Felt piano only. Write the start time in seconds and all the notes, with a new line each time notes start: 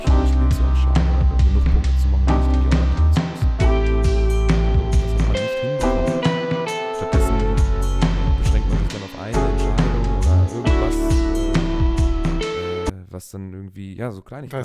0.04 C4 D4 D#4
0.10 G4
2.27 C4 D4 D#4 G4
3.59 A3 C4 E4
3.64 G4
5.81 B3 C4 E4 G4
7.12 A3 C#4 F#4
7.18 A4
9.33 A3 C#4 F#4 G#4
10.64 A3 D4 E4
10.70 F#4
12.86 A3